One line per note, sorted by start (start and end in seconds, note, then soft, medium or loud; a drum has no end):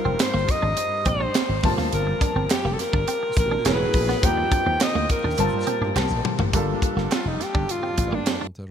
0.00 1.59 G3 medium
0.00 1.59 C4 medium
0.00 1.60 D#4 medium
0.00 1.60 F4 medium
0.00 0.23 A#4 medium
0.00 1.60 A#4 medium
0.05 0.15 F1 loud
0.05 0.15 C4 medium
0.19 0.52 C5 medium
0.19 snare loud
0.19 clap medium
0.19 closed hi-hat loud
0.34 0.44 G1 medium
0.34 0.43 A#3 medium
0.48 1.10 D#5 loud
0.48 muted clean electric guitar stroke soft
0.48 kick medium
0.48 closed hi-hat medium
0.62 0.73 G#1 medium
0.62 0.72 D4 medium
0.77 muted clean electric guitar stroke soft
0.77 closed hi-hat loud
1.05 1.26 A#1 medium
1.05 1.15 C4 medium
1.05 1.67 C5 medium
1.05 kick medium
1.05 closed hi-hat medium
1.20 1.30 D4 medium
1.34 1.44 C4 medium
1.34 snare loud
1.34 clap medium
1.34 closed hi-hat loud
1.49 1.59 G#1 medium
1.62 1.73 G1 loud
1.62 3.61 G3 medium
1.62 3.61 A#3 medium
1.62 3.61 C4 medium
1.62 3.62 F4 medium
1.62 3.62 A5 medium
1.62 muted clean electric guitar stroke soft
1.62 kick loud
1.62 open hi-hat medium
1.78 1.88 D2 medium
1.78 1.87 A#3 medium
1.78 snare soft
1.93 2.12 G1 loud
1.93 2.20 A#4 medium
1.93 closed hi-hat medium
2.07 muted clean electric guitar stroke soft
2.21 2.31 D4 medium
2.21 2.52 A#4 medium
2.21 kick loud
2.21 closed hi-hat medium
2.36 2.45 G1 loud
2.36 2.45 C4 medium
2.50 2.74 G4 medium
2.50 snare loud
2.50 clap medium
2.50 closed hi-hat medium
2.65 2.74 F1 medium
2.65 2.74 A#3 medium
2.73 2.81 A4 medium
2.79 3.37 A#4 loud
2.79 muted clean electric guitar stroke soft
2.79 snare soft
2.79 closed hi-hat medium
2.93 3.03 G1 medium
2.93 3.03 D4 medium
2.93 kick medium
3.08 3.17 C4 medium
3.08 closed hi-hat medium
3.23 muted clean electric guitar stroke soft
3.36 3.56 A1 loud
3.36 3.64 A#4 loud
3.36 kick medium
3.36 closed hi-hat medium
3.51 3.61 D4 medium
3.65 3.85 E1 loud
3.65 4.23 F#3 medium
3.65 4.23 B3 medium
3.65 3.75 C#4 medium
3.65 4.23 C#4 medium
3.65 4.23 E4 medium
3.65 4.24 G#4 medium
3.65 4.26 B4 loud
3.65 snare loud
3.65 clap medium
3.65 closed hi-hat medium
3.94 4.14 A#1 medium
3.94 muted clean electric guitar stroke soft
3.94 kick medium
3.94 open hi-hat medium
4.09 4.18 B3 medium
4.09 snare soft
4.23 4.43 D#2 loud
4.23 5.36 F3 medium
4.23 5.36 A#3 medium
4.23 5.36 C4 medium
4.23 5.37 D#4 medium
4.23 5.37 G4 medium
4.23 4.84 G5 loud
4.23 kick loud
4.23 closed hi-hat medium
4.37 muted clean electric guitar stroke soft
4.52 4.61 D4 medium
4.52 kick loud
4.52 closed hi-hat medium
4.66 4.76 D#2 medium
4.66 4.76 C4 medium
4.80 5.10 D#5 loud
4.80 snare loud
4.80 clap medium
4.80 closed hi-hat medium
4.95 5.05 D2 loud
4.95 5.05 A#3 medium
5.09 5.93 A#4 medium
5.09 muted clean electric guitar stroke soft
5.09 kick medium
5.09 closed hi-hat medium
5.24 5.34 D#2 medium
5.24 5.34 D4 medium
5.37 5.48 G1 loud
5.37 6.51 G3 medium
5.37 6.51 A#3 medium
5.37 6.52 C4 medium
5.37 6.52 F4 medium
5.37 6.52 A5 medium
5.37 muted clean electric guitar stroke soft
5.37 closed hi-hat medium
5.53 5.63 G2 medium
5.67 5.76 C4 medium
5.67 closed hi-hat medium
5.81 5.91 G2 loud
5.81 5.91 D4 medium
5.96 6.06 C2 medium
5.96 6.06 C4 medium
5.96 snare medium
5.96 clap medium
6.10 6.20 A#1 medium
6.25 muted clean electric guitar stroke soft
6.25 mid tom medium
6.39 6.49 A1 medium
6.39 6.49 A#3 medium
6.39 floor tom loud
6.53 6.73 G1 medium
6.53 8.47 G3 medium
6.53 6.63 G3 medium
6.53 8.47 A#3 medium
6.53 8.47 D4 medium
6.53 8.47 F4 medium
6.53 8.47 A4 medium
6.53 kick loud
6.53 closed hi-hat medium
6.82 muted clean electric guitar stroke soft
6.82 kick medium
6.82 closed hi-hat medium
6.96 7.06 G1 medium
6.96 7.06 A#3 medium
6.96 snare soft
7.12 7.21 C4 medium
7.12 7.29 F4 medium
7.12 snare loud
7.12 clap medium
7.12 closed hi-hat medium
7.25 7.35 F1 medium
7.25 7.44 D#4 medium
7.40 7.73 G4 medium
7.40 muted clean electric guitar stroke soft
7.40 snare soft
7.40 closed hi-hat medium
7.54 7.64 G1 medium
7.54 7.64 D4 medium
7.54 kick medium
7.69 8.16 F4 medium
7.69 closed hi-hat medium
7.83 7.93 C4 medium
7.98 8.18 A1 medium
7.98 muted clean electric guitar stroke soft
7.98 kick medium
7.98 closed hi-hat medium
8.12 8.22 A#3 medium
8.12 8.47 D4 medium
8.26 muted clean electric guitar stroke soft
8.26 snare loud
8.26 clap medium
8.26 closed hi-hat medium
8.41 8.47 D4 medium